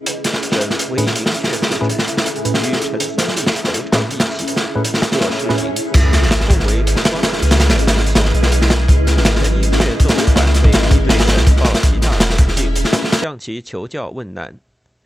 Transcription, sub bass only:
\new Staff \with { instrumentName = "Sub bass" } { \clef bass \time 4/4 \key cis \minor \tempo 4 = 163 r1 | r1 | r1 | r1 |
cis,8. gis,,2 r4 r16 | cis,8. gis,,4~ gis,,16 gis,,8 b,,4. | cis,8. gis,,2 r4 r16 | cis,8. gis,,4~ gis,,16 gis,,8. cis,8. gis,,16 r16 |
a,,8. e,,2 r4 r16 | }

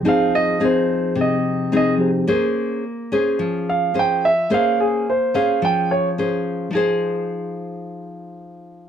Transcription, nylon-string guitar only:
\new Staff \with { instrumentName = "Nylon-string guitar" } { \time 4/4 \key f \minor \tempo 4 = 108 << { <c' ees' aes'>4 <c' ees' aes'>4. r8 <c' ees' aes'>8 r8 | <des' aes' c''>4 r8 <des' aes' c''>4. <des' aes' c''>8 r8 | <des' aes' c''>4 r8 <des' aes' c''>4. <des' aes' c''>4 | <f ees' aes' c''>1 | } \\ { f2 c2 | bes2 f2 | bes2 f2 | r1 | } >> }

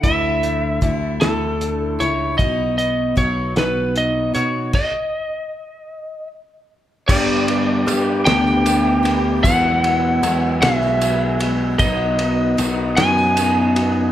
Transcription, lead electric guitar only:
\new Staff \with { instrumentName = "Lead electric guitar" } { \time 6/8 \key b \mixolydian \tempo 4. = 51 e''4. a'4 cis''8 | dis''8 dis''8 cis''8 b'8 dis''8 cis''8 | dis''2 r4 | d''4. g''4. |
fis''4. e''4 r8 | dis''4. gis''4. | }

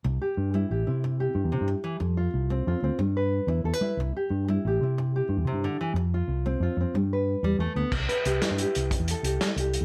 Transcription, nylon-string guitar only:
\new Staff \with { instrumentName = "Nylon-string guitar" } { \time 12/8 \key c \major \tempo 4. = 122 << { r8 g'4 e'8 g'8 e'4 g'2~ g'8 | r8 f'4 c'8 f'8 c'8 r8 b'4 e'8 a'16 b'16 e'8~ | e'8 g'4 e'8 g'8 e'4 g'2~ g'8 | r8 f'4 c'8 f'8 c'8 r8 b'2~ b'8 |
r8 b'8 g'8 e'8 g'4. a'8 g'8 e'8 g'4 | } \\ { c4 r8 g4 r8 c4 r8 c8 r8 e8 | f4 r8 a4 r8 g4 r8 d'4 r8 | c4 r8 g4 r8 c4 r8 c8 d8 e8 | r4. a4 r8 g4 r8 g8 a8 b8 |
c4 r8 g4 r8 c4 r8 g4 r8 | } >> }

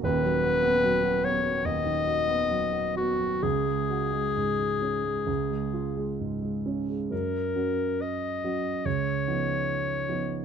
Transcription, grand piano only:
\new Staff \with { instrumentName = "Grand piano" } { \clef bass \time 4/4 \key fis \major \tempo 4 = 68 <dis,, dis,>16 fis16 fis'16 b16 fis16 fis'16 b16 fis16 dis,16 dis16 fis'16 b16 fis16 fis'16 b16 fis16 | cis,16 gis16 fis'16 gis16 gis,16 gis16 cis'16 gis16 cis,16 gis16 eis'16 gis16 gis,16 gis16 cis'16 gis16 | fis,8 <fis cis' fis'>4 <fis cis' fis'>8 cis,8 <eis b dis'>4 <eis b dis'>8 | }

